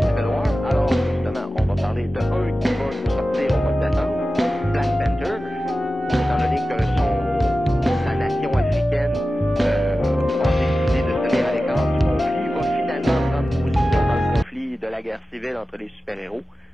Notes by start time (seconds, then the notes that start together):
0.00 G#1 F#3 A#3 C4 D#4, kick, closed hi-hat
0.05 G#4 D5
0.45 kick, closed hi-hat
0.50 C5
0.69 G#1 F#3 A#3 C4 D#4, kick
0.73 F#4
0.88 F1, finger snap, snare, closed hi-hat
1.35 closed hi-hat
1.58 F#1, kick
1.77 closed hi-hat
2.18 G#1 F#3 A#3 C4 D#4 A#4, closed hi-hat
2.61 snare, closed hi-hat
2.66 finger snap
2.91 snare
3.04 F#3 A#3 C4 D#4, kick
3.08 G#4 C5, closed hi-hat
3.33 snare
3.49 C#2 F3 C4 C#4 D#4 G#4, kick, closed hi-hat
3.53 D#5
3.93 kick, closed hi-hat
4.18 F3 C4 C#4 D#4 G#4
4.35 finger snap, muted fingered electric bass stroke, snare, closed hi-hat
4.40 F5
4.63 G#1
4.82 snare, closed hi-hat
5.06 kick
5.25 G5, closed hi-hat
5.65 F3 C4 C#4 D#4, closed hi-hat
5.69 G#4 F#5
6.08 E3 B3 C#4 D#4, closed hi-hat
6.12 C#2 F#4, finger snap, snare
6.19 G#4
6.37 D#2, snare
6.57 closed hi-hat
6.79 B1, kick, snare
6.95 C2 D#3 A#3 C4 D4 G4, kick, closed hi-hat
7.02 F5
7.40 kick, closed hi-hat
7.65 C2 D3 A#3 C4 D4, kick
7.69 D#3 F4, closed hi-hat
7.82 F1, finger snap, snare, closed hi-hat
7.88 G5
8.30 closed hi-hat
8.54 G1 D#5, kick
8.71 A#1 D5, closed hi-hat
9.12 F3 A#3 C4 D4 G#4, muted fingered electric bass stroke, closed hi-hat
9.41 G#1
9.56 G#1, snare, closed hi-hat
9.60 finger snap
9.98 D2 F3 A#3 C4 D4
10.02 G4 C5, closed hi-hat
10.28 snare
10.42 D#2 F3 A#3 C4 D#4 F4 G4, kick, crash, muted conga
10.46 G4
10.69 muted conga, high conga
10.88 kick, snare, closed hi-hat
11.12 F3 A#3 C4 D#4 D5, muted fingered electric bass stroke
11.16 A#4
11.29 finger snap, snare, closed hi-hat, muted conga, high conga
11.41 D#5
11.51 D5
11.62 C5
11.67 D5
11.74 D2 F3 A#3 C4 D#4 D#5, closed hi-hat, high conga, low conga
11.78 G4
11.99 kick, low conga
12.19 F5, closed hi-hat
12.60 closed hi-hat, high conga
13.04 C2 C3 C#3 E3 G3 A#3 C4 C#4 E4 F#4, snare, closed hi-hat
13.08 A#4, finger snap
13.14 G4
13.48 E1, closed hi-hat, high conga, low conga
13.74 G#5, kick, snare, closed hi-hat
13.91 F1 F3 G#3 A#3 C4 D#4 F4 A#5, kick, closed hi-hat, muted conga
13.95 G#4
14.17 high conga
14.36 kick, snare, closed hi-hat